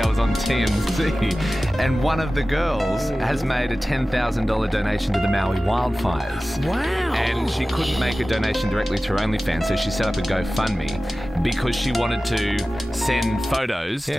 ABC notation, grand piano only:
X:1
M:4/4
L:1/8
Q:1/4=141
K:Fm
V:1 name="Grand piano"
z8 | c3 z2 =e3- | =e8 | f3 z2 a3- |
a8 | c3 z2 =e3- | =e8 | f3 z2 b3 |]